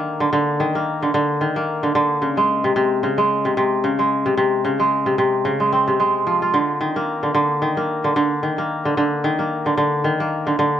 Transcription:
Already playing: D#3 A#3
0.20 D3
0.33 D3
0.60 D#3
0.75 A#3
1.03 D3
1.14 D3
1.41 D#3
1.56 A#3
1.83 D3
1.95 D3
2.22 C#3
2.37 G#3
2.64 C3
2.76 C3
3.03 C#3
3.18 G#3
3.45 C3
3.57 C3
3.84 C#3
3.99 G#3
4.26 C3
4.37 C3
4.65 C#3
4.80 G#3
5.06 C3
5.18 C3
5.45 C#3
5.60 G#3
5.72 C4
5.88 C3
6.00 G#3
6.27 F3
6.42 F4
6.54 D3
6.81 D#3
6.96 A#3
7.23 D3
7.34 D3
7.62 D#3
7.77 A#3
8.04 D3
8.16 D3
8.43 D#3
8.58 A#3
8.85 D3
8.97 D3
9.24 D#3
9.39 A#3
9.66 D3
9.77 D3
10.04 D#3
10.20 A#3
10.47 D3
10.59 D3

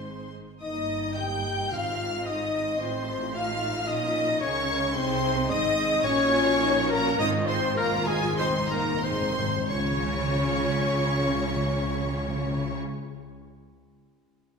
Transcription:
Already playing: G#1 G#2 G#3 C4 D#4 C5 C6
0.62 G1 G2 A#3 D#4 D#5 D#6
1.16 A#3 G4 G5 G6
1.71 G#1 G#2 C4 F4 F5 F6
2.26 D#4 D#5 D#6
2.79 A1 A2 C4 F4 C5 C6
3.34 D#4 F4 F5 F6
3.86 A#1 A#2 C#4 D#4 F4 D#5 D#6
4.40 C#2 C#3 C#4 A#4 C#5 C#6
4.95 C2 C3 C4 D#4 G#4 C5 C6
5.23 D#4
5.49 G#1 G#2 C4 D#4 D#5 D#6
5.78 C4
6.04 A#1 A#2 C#4 F#4 C#5 C#6
6.34 F4
6.63 D#4 F#4
6.90 A#3 C#4 A#4 A#5
7.18 G#1 G#2 C4 D#4 F4 D#5 D#6
7.46 C4 C5 C6
7.51 G#2
7.59 G#2
7.67 G#2
7.74 G#2 F4 A#4 A#5
7.79 G#2 A#3
7.90 G#2
7.97 G#2
8.06 G#2 G#3 G#4 G#5
8.16 G#2
8.24 G#2
8.33 G#2
8.37 C4 D#4 C5 C6
8.42 G#2
8.49 G#2
8.59 G#2
8.67 G#2 A#4 A#5
8.72 G#2 A#3 A#4
8.84 G#2
8.94 G#2
9.02 G#2 C4 D#4 G#4 C5 C6
9.12 G#2
9.21 G#2
9.30 G#2
9.39 G#2
9.48 G#2
9.57 G#2
9.68 C#2 C#3 C#4 F4 C#5 C#6
9.77 C#3
9.84 C#3
9.92 C#3
9.99 C#3
10.06 C#3
10.13 C#3
10.21 C#3
10.28 C#3
10.35 C#3
10.43 C#3
10.49 C#3
10.56 C#3
10.63 C#3
10.70 C#3
10.78 C#3
10.84 C#3
10.91 C#3
10.99 C#3
11.06 C#3
11.13 C#3
11.21 C#3
11.28 C#3
11.35 C#3
11.42 C#3
11.49 C#3
11.56 C#3
11.64 C#3
11.71 C#3
11.77 C#3
11.85 C#3
11.93 C#3
12.00 C#3
12.06 C#3
12.14 C#3
12.21 C#3
12.28 C#3
12.35 C#3
12.43 C#3
12.50 C#3
12.57 C#3
12.64 C#3
12.72 C#3

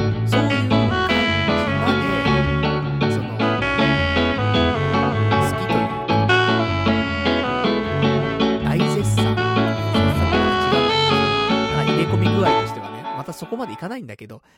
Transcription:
0.11 A1
0.32 A3 B3 C#4 E4
0.50 G#1 C#4
0.71 A1 A3 C#4 E4
0.89 E1 F#4
1.09 G#3 B3 E4
1.27 F#1
1.47 E1 G#3 B3 D4 E4
1.66 F#1 C#4
1.87 A3 C#4 F#4
2.06 A1
2.25 C#2 A3 C#4 F#4
2.44 D2
2.63 A3 D4 F#4
2.82 C#2
3.01 G#1 A3 D4 F#4
3.20 A1
3.40 A3 B3 C#4 E4
3.58 B1
3.62 C#4
3.78 C#2 A3 C#4 E4
3.97 E1
4.16 G#3 B3 E4
4.36 G#1 B3
4.54 E1 G#3 B3 E4
4.74 F#1 A3
4.93 A3 C#4 F#4
5.03 B3
5.12 G#1 A3
5.31 F#1 A3 C#4 F#4
5.52 A1 A3
5.69 E3 A3 C#4
5.90 B1
6.09 G#1 E3 A3 C#4
6.28 A1 F#4
6.48 A3 C#4 E4
6.59 E4
6.67 F#1
6.86 A3 C#4 E4
7.06 E1
7.26 G#3 B3 E4
7.43 B1 B3
7.64 G#3 A3 B3 E4
7.83 F#1
8.03 A3 C#4 F#4
8.21 A1
8.40 A3 C#4 F#4
8.60 D2
8.80 A3 D4 F#4
8.99 G#1
9.18 A3 D4 F#4
9.37 A1 F#4
9.56 A3 C#4 E4
9.66 E4
9.76 G#1
9.94 F#1 A3 C#4 D4 E4
10.13 E1 E4
10.32 G#3 B3 E4 F#4
10.53 E1
10.72 G#3 B3 E4 G#4
10.89 F#1 A4
11.09 A3 C#4 F#4 G#4
11.29 A1
11.48 A3 C#4 F#4 A4
11.68 D2
11.87 A3 D4 F#4
12.07 G#1
12.25 A3 D4 F#4
12.45 A1 C#4 E4 A4

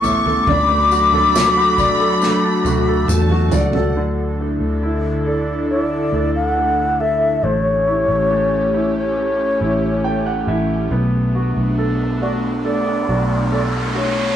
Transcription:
Already playing: A1 A3 B3 C#4 E4 A4 B4 C#5 C#6
0.03 E5 D6, floor tom, tambourine
0.26 A4, floor tom
0.47 D2 F#3 D4 F#4 A4 B5, kick, floor tom
0.69 A3
0.91 F#4, tambourine
1.12 A4, floor tom
1.35 A3, snare, tambourine
1.57 F#4
1.78 D5, kick, floor tom, tambourine
2.00 A4
2.22 A3, snare, tambourine
2.44 A5
2.65 D2 F#4, high tom, tambourine
2.88 A4
3.08 E2 A3 A5, mid tom, tambourine
3.30 F#4, mid tom
3.51 C#2 D5 F#5, floor tom, tambourine
3.73 A4, floor tom
3.95 D2 D3 D4 E4 A4
4.40 A3
4.60 D2
4.83 E4
5.27 A4 D5
5.70 E4 C#5
5.81 D5
6.12 D2 A4
6.35 F#5
6.58 A3
7.00 A4 E5
7.43 A1 A3 C#4 G4 C#5
7.87 E4
8.08 A1
8.31 A3
8.74 E4
8.98 C#5
9.17 A3
9.61 A1 E4
10.04 A3 G5
10.26 F#5
10.47 A1 E4 E5
10.91 B1 B3 D4, riser
11.35 F#4
11.56 B1
11.78 A4
12.22 F#4 D5
12.65 A4 D5
13.09 B1 F#4
13.52 A4 D5
13.95 F#4 C#5

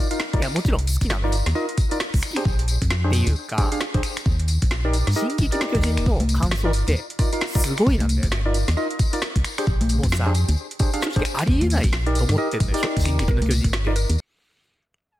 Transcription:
0.11 D#4 F4 A#4 F5, closed hi-hat, tambourine
0.20 snare
0.33 C2 D#4 F4 A#4 D5, kick, closed hi-hat
0.42 finger snap, open hi-hat, tambourine
0.56 finger snap, closed hi-hat, tambourine
0.65 C2, kick
0.79 closed hi-hat
0.87 open hi-hat, tambourine
1.01 G1, kick, closed hi-hat, tambourine
1.10 snare
1.24 D#4 F4 A#4 D5
1.32 open hi-hat, tambourine
1.46 D#2, snare, closed hi-hat, tambourine
1.55 D#4 F4 A#4 D#5, tambourine
1.69 closed hi-hat
1.78 kick, open hi-hat, tambourine
1.91 D#4 F4 A#4 D5, closed hi-hat, tambourine
2.00 snare, tambourine
2.14 C2, kick, closed hi-hat
2.23 finger snap, open hi-hat, tambourine
2.36 D4 G4 G#4 C5, finger snap, closed hi-hat
2.45 A#1, kick, tambourine
2.59 closed hi-hat
2.68 open hi-hat, tambourine
2.82 F2, kick, closed hi-hat, tambourine
2.90 snare
3.04 D4 G4 G#4 C5
3.13 open hi-hat, tambourine
3.27 D2, closed hi-hat, tambourine
3.36 tambourine
3.49 closed hi-hat
3.58 D4 G4 G#4 C5, kick, open hi-hat, tambourine
3.72 D4 G4 G#4 F5, closed hi-hat, tambourine
3.81 snare, tambourine
3.94 A#1 D4 G4 G#4 C5, kick, closed hi-hat
4.03 finger snap, open hi-hat, tambourine
4.17 finger snap, closed hi-hat, tambourine
4.26 D#2, kick, tambourine
4.39 closed hi-hat
4.48 open hi-hat, tambourine
4.62 A#1, kick, closed hi-hat, tambourine
4.71 snare, tambourine
4.85 D#4 G4 A#4 D5
4.93 open hi-hat, tambourine
5.07 G2, snare, closed hi-hat, tambourine
5.16 D#4 G4 A#4 D#5, tambourine
5.30 closed hi-hat
5.38 A#1, kick, open hi-hat, tambourine
5.52 D#4 G4 A#4 D5, closed hi-hat, tambourine
5.61 snare
5.75 D#2, kick, closed hi-hat
5.83 finger snap, open hi-hat, tambourine
5.97 D#1, finger snap, closed hi-hat, tambourine
6.06 C2, kick, tambourine
6.20 closed hi-hat, high conga
6.29 open hi-hat, tambourine
6.43 G1, kick, closed hi-hat, tambourine
6.51 snare, tambourine
6.65 D#4 F4 A#4 D5
6.73 open hi-hat, tambourine
6.88 D#2, closed hi-hat, tambourine
6.96 tambourine
7.10 closed hi-hat
7.19 D#4 F4 A#4 D5, kick, open hi-hat, tambourine
7.32 D#4 F4 A#4 F5, closed hi-hat, tambourine
7.41 snare, tambourine
7.55 C2 D#4 F4 A#4 D5, kick, closed hi-hat
7.64 finger snap, open hi-hat, tambourine
7.77 finger snap, closed hi-hat, tambourine
7.87 C2, kick, tambourine
8.00 closed hi-hat, high conga
8.09 open hi-hat, tambourine
8.23 G1, kick, closed hi-hat, tambourine
8.32 snare, tambourine
8.45 D#4 F4 A#4 D5
8.54 open hi-hat, tambourine
8.68 D#2, snare, closed hi-hat, tambourine
8.77 D#4 F4 A#4 D#5, tambourine
8.91 closed hi-hat
8.99 kick, open hi-hat, tambourine
9.13 D#4 F4 A#4 D5, closed hi-hat, tambourine
9.22 snare, tambourine
9.36 C2, kick, closed hi-hat
9.45 finger snap, open hi-hat, tambourine
9.58 D4 G4 G#4 C5, finger snap, closed hi-hat, tambourine
9.67 A#1, kick, tambourine
9.81 closed hi-hat, high conga
9.89 open hi-hat, tambourine
10.03 F2, kick, closed hi-hat, tambourine
10.12 snare
10.26 D4 G4 G#4 C5
10.34 open hi-hat, tambourine
10.48 D2, closed hi-hat, tambourine
10.57 tambourine
10.71 closed hi-hat
10.79 D4 G4 G#4 C5, kick, open hi-hat, tambourine
10.93 D4 G4 G#4 F5, closed hi-hat, tambourine
11.02 snare, tambourine
11.16 A#1 D4 G4 G#4 C5, kick, closed hi-hat
11.25 finger snap, open hi-hat, tambourine
11.39 finger snap, closed hi-hat, tambourine
11.47 D#2, kick, tambourine
11.61 closed hi-hat, high conga
11.70 open hi-hat, tambourine
11.83 A#1, kick, closed hi-hat, tambourine
11.93 snare, tambourine
12.06 D#4 G4 A#4 D5, closed hi-hat
12.15 open hi-hat, tambourine
12.29 G2, snare, closed hi-hat, tambourine
12.38 D#4 G4 A#4 D#5, tambourine
12.51 closed hi-hat
12.60 A#1, kick, open hi-hat, tambourine
12.74 D#4 G4 A#4 D5, closed hi-hat, tambourine
12.83 snare, tambourine
12.97 D#2, kick, closed hi-hat
13.05 finger snap, open hi-hat, tambourine
13.19 D#1, finger snap, closed hi-hat, tambourine
13.28 C2 A#4, kick, tambourine
13.42 closed hi-hat, high conga
13.51 open hi-hat, tambourine
13.64 G1, kick, closed hi-hat, tambourine
13.73 snare
13.87 D#4 F4 A#4 D5
13.96 A#4, open hi-hat, tambourine
14.09 D#2, closed hi-hat, tambourine

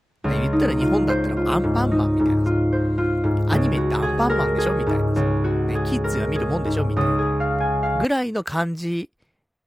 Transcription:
0.24 C#2
0.53 D#4
0.81 F4
1.09 C5
1.37 F4
1.64 G#2
1.91 D#4
2.19 G#2
2.46 F4
2.73 C5
2.98 F4
3.24 G#2
3.51 C#2
3.77 F#4
4.02 G#4
4.30 A#4
4.58 G#4
4.87 G#2
5.16 C#2
5.44 F#4
5.75 G#4
6.04 A#4
6.35 G#4
6.65 G#2
6.96 C#2 D#6
7.19 G#4
7.40 F5
7.60 G#5
7.83 F5

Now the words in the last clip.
だ言ったら日本だったらもうアンパンマンみたいなさ。アニメってアンパンマンでしょみたいなさ。ね、キッズが見るもんでしょみたいな。ぐらいの感じ